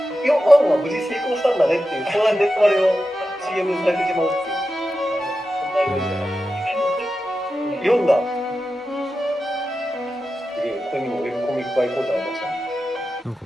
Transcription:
0.00 0.12 E5 medium
0.13 0.37 B4 medium
0.38 0.62 F#5 medium
0.61 0.86 D#4 medium
0.86 1.11 B4 medium
1.11 1.36 G5 medium
1.36 1.62 E5 medium
1.62 1.87 B4 medium
1.87 2.12 G5 medium
2.12 2.37 E5 medium
2.37 2.62 F#5 medium
2.62 2.88 D#5 medium
2.87 3.13 B4 medium
3.14 3.40 G4 medium
3.40 3.67 F#4 medium
3.66 3.93 E4 medium
3.94 4.19 F#5 medium
4.20 4.45 C#5 medium
4.46 4.70 G5 medium
4.70 4.95 E4 medium
4.96 5.20 C#5 medium
5.21 5.46 A5 medium
5.46 5.71 F#5 medium
5.71 5.96 F#4 medium
5.98 6.22 E5 medium
6.23 6.47 A#4 medium
6.48 6.73 F#5 medium
6.73 6.99 C#5 medium
7.00 7.25 A#4 medium
7.26 7.51 F#4 soft
7.52 7.78 D4 soft
7.78 8.85 B3 medium
8.87 9.14 C#4 soft
9.14 9.41 D5 medium
9.41 9.68 G5 soft
9.68 9.95 E5 medium
9.96 10.23 B3 soft
10.23 10.50 E5 soft
10.51 10.78 D5 soft
10.78 11.05 F#5 soft
11.05 11.32 B3 soft
11.33 11.60 D5 soft
11.61 11.88 G5 soft
11.88 12.14 E5 soft
12.15 12.41 E4 medium
12.42 12.68 F#5 medium
12.69 12.94 B4 soft
12.96 13.21 G5 medium

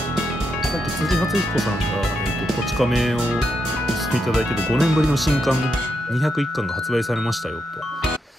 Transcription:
0.00 0.64 E2 medium
0.00 1.11 B2 medium
0.00 1.81 E3 medium
0.00 0.41 G#3 medium
0.00 0.65 C#4 medium
0.00 0.17 G#4 medium
0.00 0.18 E5 medium
0.00 0.16 E6 medium
0.06 0.36 E1 medium
0.17 1.08 G#4 medium
0.17 0.30 C#5 medium
0.17 0.65 E6 medium
0.17 snare medium
0.17 closed hi-hat loud
0.30 0.53 D#5 medium
0.40 0.60 E1 medium
0.40 0.88 G#3 medium
0.40 kick medium
0.40 snare soft
0.40 closed hi-hat medium
0.53 0.66 C#5 medium
0.63 0.94 E1 loud
0.63 1.11 E2 medium
0.63 1.09 C#4 medium
0.63 0.90 D#5 medium
0.63 1.12 G#6 loud
0.63 kick loud
0.63 closed hi-hat loud
0.88 1.35 G#3 medium
0.88 1.01 C#5 medium
0.88 snare soft
0.88 closed hi-hat medium
0.98 1.09 E2 medium
0.98 1.12 G#4 medium
1.09 1.40 A1 medium
1.09 2.95 A2 medium
1.09 1.58 C#4 soft
1.09 1.35 D#5 medium
1.09 2.45 A6 medium
1.09 kick loud
1.09 closed hi-hat loud
1.35 2.04 G#3 medium
1.35 1.47 C#5 medium
1.35 snare soft
1.35 closed hi-hat medium
1.46 1.75 A1 medium
1.46 1.70 B4 medium
1.58 2.27 C#4 soft
1.58 snare loud
1.58 closed hi-hat medium
1.70 1.81 A4 medium
1.80 1.90 A1 medium
1.80 2.27 E3 medium
1.80 2.49 G#4 medium
1.80 2.04 C#5 medium
1.80 kick medium
1.80 snare soft
1.80 closed hi-hat medium
2.03 2.33 A1 medium
2.03 2.72 G#3 medium
2.03 2.15 E5 medium
2.03 kick loud
2.03 snare soft
2.03 closed hi-hat medium
2.16 2.26 C#5 medium
2.26 3.42 E3 medium
2.26 2.39 B3 medium
2.26 2.50 E5 medium
2.26 kick medium
2.26 closed hi-hat medium
2.36 2.47 A1 medium
2.36 2.96 C#4 soft
2.48 2.78 C#2 medium
2.48 3.40 G#4 medium
2.48 2.61 C#5 medium
2.48 snare loud
2.48 closed hi-hat medium
2.62 2.86 D#5 medium
2.72 3.18 G#3 medium
2.72 kick medium
2.72 closed hi-hat medium
2.83 3.04 C#2 medium
2.83 2.96 C#5 medium
2.96 3.40 A2 medium
2.96 3.40 C#4 medium
2.96 3.20 D#5 medium
2.96 kick medium
2.96 snare soft
2.96 closed hi-hat medium
3.17 3.38 A1 loud
3.17 3.43 G#3 medium
3.17 3.32 C#5 medium
3.17 3.43 E6 medium
3.17 snare soft
3.17 closed hi-hat medium
3.31 3.43 G#4 medium
3.42 3.71 B1 medium
3.42 4.12 B2 medium
3.42 4.10 E3 medium
3.42 3.64 B3 soft
3.42 3.87 E4 medium
3.42 4.10 A4 medium
3.42 3.66 D#5 medium
3.42 4.08 F#6 loud
3.42 kick loud
3.42 closed hi-hat medium
3.65 4.33 B3 medium
3.65 3.77 C#5 medium
3.65 snare soft
3.65 closed hi-hat medium
3.76 4.06 B1 medium
3.76 3.99 B4 medium
3.88 4.56 E4 medium
3.88 snare loud
3.88 closed hi-hat medium
4.00 4.11 G#4 medium
4.11 4.31 F#2 medium
4.11 8.04 E3 medium
4.11 4.80 A4 medium
4.11 4.35 B4 medium
4.11 closed hi-hat medium
4.34 4.64 B1 medium
4.34 5.03 B3 medium
4.34 4.45 E5 medium
4.34 4.80 E6 medium
4.34 kick medium
4.34 closed hi-hat medium
4.46 4.57 C#5 medium
4.57 5.27 F#2 medium
4.57 5.27 E4 medium
4.57 4.81 E5 medium
4.57 closed hi-hat medium
4.68 4.98 B1 medium
4.80 5.71 A4 medium
4.80 4.92 C#5 medium
4.80 5.29 E6 loud
4.80 snare loud
4.80 closed hi-hat medium
4.92 5.17 D#5 medium
5.03 5.24 B1 medium
5.03 5.50 B3 medium
5.03 kick medium
5.03 closed hi-hat medium
5.17 5.28 C#5 medium
5.27 5.57 B1 loud
5.27 5.74 B2 medium
5.27 5.72 E4 medium
5.27 5.51 D#5 medium
5.27 5.76 F#6 loud
5.27 kick loud
5.27 closed hi-hat loud
5.51 5.71 B3 medium
5.51 5.63 C#5 medium
5.51 snare soft
5.51 closed hi-hat medium
5.61 5.72 B2 medium
5.61 5.74 G#4 medium
5.73 kick loud
5.73 crash loud
5.77 6.19 F#6 loud
6.23 6.69 E6 medium
6.69 7.15 F#6 medium
7.16 7.57 E6 medium
7.82 8.06 C#6 medium
8.04 8.17 E2 loud
8.04 8.17 E3 medium
8.04 8.17 G#3 loud
8.04 8.17 B3 loud
8.04 8.17 E4 loud
8.04 8.17 D#5 medium
8.04 8.17 F#6 loud
8.04 kick loud
8.04 crash loud

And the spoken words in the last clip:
さっき辻初彦さんが、えー、とこち亀を おすすめいただいてて5年ぶりの新刊に 201巻が発売されましたよと。